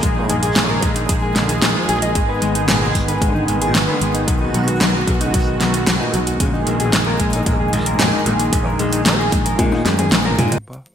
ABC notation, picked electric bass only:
X:1
M:4/4
L:1/8
Q:1/4=113
K:D#phr
V:1 name="Picked electric bass" clef=bass
A,,, A,,, A,,, A,,, A,,, A,,, A,,, A,,, | G,,, G,,, G,,, G,,, G,,, G,,, G,,, G,,, | B,,, B,,, B,,, B,,, B,,, B,,, B,,, B,,, | A,,, A,,, A,,, A,,, A,,, A,,, A,,, A,,, |
A,,, A,,, A,,, A,,, A,, F,, A,,, A,, |]